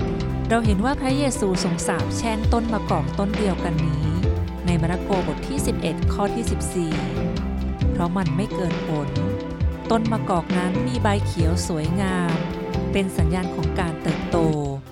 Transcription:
Already playing: string section F3 C4 E4 G4
0.00 slap bass A1, fm electric piano E4 G4, closed hi-hat
0.20 slap bass C2, closed hi-hat
0.45 closed hi-hat
0.64 slap bass C2, fm electric piano E3 C4 D4 B4, string section E3 D4 B4, kick, closed hi-hat
0.89 closed hi-hat
1.09 slap bass C3, closed hi-hat
1.34 fm electric piano E3 C4 D4 B4, closed hi-hat
1.55 snare, closed hi-hat
1.79 closed hi-hat
1.99 slap bass G2, fm electric piano E3 C4 D4 B4, closed hi-hat
2.24 closed hi-hat
2.44 kick, closed hi-hat
2.68 fm electric piano E3 C4 D4 B4, closed hi-hat
2.89 slap bass C3, closed hi-hat
3.14 closed hi-hat
3.34 snare, closed hi-hat
3.58 fm electric piano E3 C4 D4 B4, closed hi-hat
3.78 slap bass C3, closed hi-hat
4.03 slap bass G2, closed hi-hat
4.22 slap bass F2, fm electric piano F3 C4 E4 A4, string section F3 E4 A4, kick, closed hi-hat
4.48 closed hi-hat
4.68 slap bass F1, closed hi-hat
4.92 fm electric piano F3 C4 E4 A4, closed hi-hat
5.13 snare, closed hi-hat
5.37 closed hi-hat
5.57 slap bass C2, fm electric piano F3 C4 E4 G4, closed hi-hat
5.82 closed hi-hat
6.02 string section G4, kick, closed hi-hat
6.26 fm electric piano F3 C4 E4 G4, closed hi-hat
6.47 slap bass D2, closed hi-hat
6.72 closed hi-hat
6.92 snare, closed hi-hat
7.16 slap bass A1, fm electric piano F3 C4 E4 G4, closed hi-hat
7.37 slap bass C2, closed hi-hat
7.61 closed hi-hat
7.81 slap bass C2, fm electric piano E3 C4 D4 B4, string section E3 D4 B4, kick, closed hi-hat
8.06 closed hi-hat
8.26 slap bass C3, closed hi-hat
8.50 fm electric piano E3 C4 D4 B4, closed hi-hat
8.71 snare, closed hi-hat
8.95 closed hi-hat
9.15 slap bass G2, fm electric piano E3 C4 D4 B4, closed hi-hat
9.40 closed hi-hat
9.60 string section A4, kick, closed hi-hat
9.84 fm electric piano E3 C4 D4 B4, closed hi-hat
10.05 slap bass C3, closed hi-hat
10.30 closed hi-hat
10.50 snare, closed hi-hat
10.74 slap bass C3, fm electric piano E3 C4 D4 B4, closed hi-hat
10.95 slap bass G1, closed hi-hat
11.19 closed hi-hat
11.39 slap bass F2, fm electric piano F3 C4 E4 A4, string section F3 C4 E4, kick, closed hi-hat
11.64 closed hi-hat
11.84 slap bass F1, closed hi-hat
12.08 fm electric piano F3 C4 E4 A4, closed hi-hat
12.29 snare, closed hi-hat
12.54 closed hi-hat
12.73 slap bass C2, fm electric piano F3 C4 E4 G4, closed hi-hat
12.98 closed hi-hat
13.19 string section C4 E4 G4, kick, closed hi-hat
13.43 fm electric piano F3 C4 E4 G4, closed hi-hat
13.63 slap bass D2, closed hi-hat
13.88 closed hi-hat
14.08 snare, closed hi-hat
14.33 slap bass A1, fm electric piano F3 C4 E4 G4, closed hi-hat

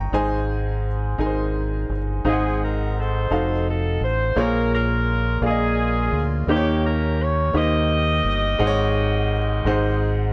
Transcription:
Already playing: fingered electric bass G1, grand piano D#3 D#4 A#4 C#5 G5 A#5 C6 C#6 D#6
0.12 fingered electric bass G#1, grand piano G#2 D#4 G#4 C5 G#5
1.18 fingered electric bass G#1, grand piano D#4 G#4 A#4 G#5
1.26 grand piano C5
1.89 fingered electric bass G1
2.24 fingered electric bass G#1, grand piano G#2 D#4 G#4 C5 F5, saxophone section C4 D#4 G#4
2.32 grand piano F#5
2.64 saxophone section A#4
2.98 saxophone section D#4 A4 C5
3.31 fingered electric bass F1, grand piano D#4 F#4 A4 F5
3.69 saxophone section A4
4.01 fingered electric bass A1, saxophone section C5
4.36 fingered electric bass A#1, grand piano A#2 A#3 F4 G#4 C#5, saxophone section C#4 F4 A#4
4.74 saxophone section C#4 F4 A#4
5.42 fingered electric bass A#1, grand piano A#3 F4 G#4 D5
5.46 saxophone section C#4 F4 G#4
5.50 grand piano D#5
6.12 fingered electric bass D2
6.47 fingered electric bass D#2, grand piano D#3 A#3 D#4 G4 C5, saxophone section C#4 G4
6.52 saxophone section A#3
6.56 grand piano C#5
6.86 saxophone section A#4
7.22 saxophone section C#5
7.53 fingered electric bass D#2, grand piano A#3 D#4 G4 C5, saxophone section D#5
7.57 saxophone section G4 A#4
8.24 fingered electric bass G1
8.59 fingered electric bass G#1, grand piano G#2 G#3 D#4 C5 F#5
8.67 grand piano C#5
9.65 fingered electric bass G#1, grand piano G#2 G#3 D#4 C5 F#5

